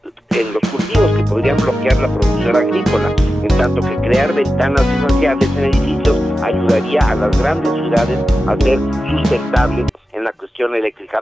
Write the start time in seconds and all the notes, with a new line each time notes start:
0.31 snare
0.63 snare
0.79 snare
0.95 G#1 G#2 G#3 A#3 D#4 G#4 A#4 D#5, kick, closed hi-hat
1.27 closed hi-hat
1.42 A#1 A#3 A#4
1.58 snare, closed hi-hat
1.90 G#1, kick, closed hi-hat
2.22 A#1 G#3 G#4, kick, closed hi-hat
2.39 F#3 F#4
2.53 D#4 G#4 A#4 D#5, closed hi-hat
2.70 F#3 F#4
2.86 F#1 G#3 G#4, snare, closed hi-hat
3.18 F1, kick, closed hi-hat
3.49 F#1 F#3 B3 C#4 F#4 B4 C#5, kick, closed hi-hat
3.82 F#3 F#4, closed hi-hat
3.98 G#1
4.13 G#3 G#4, snare, closed hi-hat
4.45 F#1, closed hi-hat
4.61 closed hi-hat
4.77 B1 B3 B4, kick, closed hi-hat
5.09 C#4 F#4 B4 C#5, kick, closed hi-hat
5.41 F#1, snare, closed hi-hat
5.73 D2, kick, closed hi-hat
6.04 D#2 D#3 A#3 D#4 F#4 A#4 C#5, kick, closed hi-hat
6.37 closed hi-hat
6.53 F#2
6.69 snare, closed hi-hat
7.01 D#2, kick, closed hi-hat
7.33 F#2, kick, closed hi-hat
7.64 D#4 F#4 A#4 C#5, closed hi-hat
7.97 C#2, snare, closed hi-hat
8.28 C2, kick, closed hi-hat
8.60 C#2 C#3 G#3 C#4 E4 G#4 C#5, kick, closed hi-hat
8.93 closed hi-hat
9.09 D#2
9.25 snare, closed hi-hat
9.56 C#2, kick, closed hi-hat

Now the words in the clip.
en los cultivos que podrían bloquear la producción agrícola, en tanto que crear ventanas bifaciales en edificios ayudaría a las grandes ciudades a ser sustentables en la cuestión eléctrica.